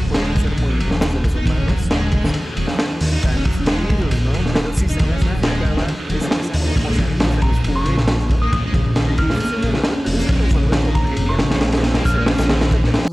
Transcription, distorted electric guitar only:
0.14 G#3
0.48 D#3
0.80 F#3
1.36 D#4
1.46 D#3
1.58 C#4
1.68 F#3
1.91 G#3
2.24 D#3
2.57 F#3
3.12 D#4
3.23 D#3
3.34 C#4
3.45 F#3
3.67 G#3
4.01 D#3
4.33 F#3
4.89 D#4
5.00 D#3
5.11 C#4
5.22 F#3
5.44 G#3
5.77 D#3
6.10 F#3
6.65 D#4
6.76 A#2
6.88 G#3
6.98 C#3
7.20 D#3
7.54 A#2
7.86 C#3
8.42 A#3
8.52 A#2
8.64 G#3
8.75 C#3
8.97 D#3
9.30 A#2
9.63 C#3
10.18 A#3
10.29 A#2
10.40 G#3
10.51 C#3
10.73 D#3
11.07 A#2
11.39 C#3
11.95 A#3
12.06 A#2
12.17 G#3
12.28 C#3
12.49 D#3
12.83 A#2

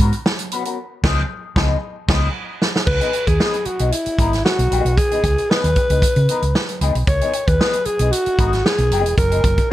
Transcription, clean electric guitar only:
0.01 B3 C#4 F#4 A#4
0.15 muted clean electric guitar stroke
0.27 muted clean electric guitar stroke
0.40 muted clean electric guitar stroke
0.52 B3 C#4 F#4 B4
0.66 B3 C#4 F#4 A#4
1.04 F3 B3 D#4 G#4
1.56 F3 B3 D#4 G#4
2.08 F3 B3 D#4 G#4
2.86 muted clean electric guitar stroke
3.01 E3 B3 D#4 G#4
3.14 muted clean electric guitar stroke
3.28 muted clean electric guitar stroke
3.40 E3 B3 D#4 G#4
3.66 muted clean electric guitar stroke
3.80 E3 B3 D#4 G#4
4.06 muted clean electric guitar stroke
4.19 E3 B3 D#4 A#4
4.33 muted clean electric guitar stroke
4.46 muted clean electric guitar stroke
4.59 muted clean electric guitar stroke
4.71 E3 B3 D#4 G#4
4.85 muted clean electric guitar stroke
4.98 muted clean electric guitar stroke
5.11 E3 B3 D#4 G#4
5.24 muted clean electric guitar stroke
5.39 muted clean electric guitar stroke
5.50 E3 B3 D#4 G#4
5.77 muted clean electric guitar stroke
5.91 E3 B3 D#4 G#4
6.17 muted clean electric guitar stroke
6.29 E3 B3 D#4 A#4
6.43 muted clean electric guitar stroke
6.55 muted clean electric guitar stroke
6.70 muted clean electric guitar stroke
6.81 E3 B3 D#4 G#4
6.95 muted clean electric guitar stroke
7.08 muted clean electric guitar stroke
7.22 E3 B3 D#4 G#4
7.35 muted clean electric guitar stroke
7.49 muted clean electric guitar stroke
7.60 E3 B3 D#4 G#4
7.87 muted clean electric guitar stroke
8.01 E3 B3 D#4 G#4
8.27 muted clean electric guitar stroke
8.39 E3 B3 D#4 A#4
8.53 muted clean electric guitar stroke
8.65 muted clean electric guitar stroke
8.80 muted clean electric guitar stroke
8.92 E3 B3 D#4 G#4
9.05 muted clean electric guitar stroke
9.17 muted clean electric guitar stroke
9.31 E3 A#3 D#4 G#4
9.43 muted clean electric guitar stroke
9.58 muted clean electric guitar stroke

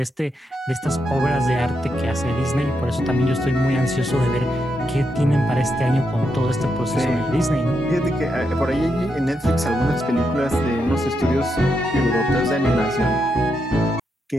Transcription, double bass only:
0.84 E2
1.21 B1
1.57 E2
1.93 E2
2.29 E2
2.65 E2
3.01 F#1
3.37 C#2
3.73 F#1
4.09 B1
4.44 B1
4.80 B1
5.16 A1
5.52 E1
5.88 A1
6.23 G#1
6.60 G#1
6.96 G#1
7.31 B1
7.66 F#1
8.02 B1
8.38 E2
8.73 B1
9.45 E2
9.81 B1
10.17 E2
10.52 E2
10.87 E2
11.22 E2
11.58 F#1
11.94 C#2
12.29 F#1
12.65 B1
13.00 B1
13.36 B1
13.72 A1

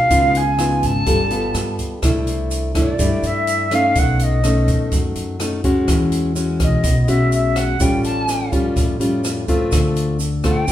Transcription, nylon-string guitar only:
0.11 C#3 B3 D#4 F4
0.59 B3 D#4 F4
1.07 G3 B3 F4 A4
1.31 B3 F4 A4
2.03 C3 A3 D4 E4
2.75 A3 D4 E4
2.99 G3 A3 D4 E4
3.71 A3 C#4 D#4
3.95 B2
4.45 A3 C#4 D#4
4.92 F#3
5.40 A3 C#4 D#4
5.64 G#3 C#4 F#4
5.88 E3
6.35 G#3 C#4 F#4
6.83 B2
7.08 G#3 C#4 F#4
7.80 A2 G3 C#4 F4
8.52 G3 C#4 F4
8.76 A2
9.00 G3 C#4 F4
9.48 A3 C4 F4
9.72 D3
10.44 A3 C4 F4

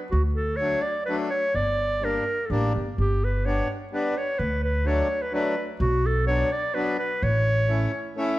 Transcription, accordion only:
0.60 F#3 A3 D4
1.08 F#3 A3 D4
2.01 G3 A#3 D4
2.49 G3 A#3 D4
3.45 G3 B3 D4
3.92 G3 B3 D4
4.85 F#3 A3 D4
5.32 F#3 A3 D4
6.26 F#3 B3 D4
6.74 F#3 B3 D4
7.68 A3 C#4 E4
8.16 A3 C#4 E4

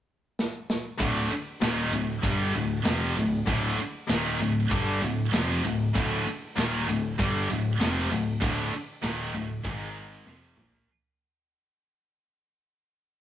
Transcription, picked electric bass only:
1.00 D1
1.31 muted picked electric bass stroke
1.63 D#1
1.93 D1
2.24 G1
2.55 D1
2.87 F1
3.17 D1
3.47 D1
3.79 muted picked electric bass stroke
4.10 D#1
4.40 D1
4.72 G1
5.02 D1
5.34 F1
5.65 D1
5.95 D1
6.27 muted picked electric bass stroke
6.58 D#1
6.89 D1
7.20 G1
7.51 D1
7.81 F1
8.12 D1
8.42 D1
8.73 muted picked electric bass stroke
9.04 D#1
9.35 D1
9.65 G#1
10.27 F1
10.58 A#1

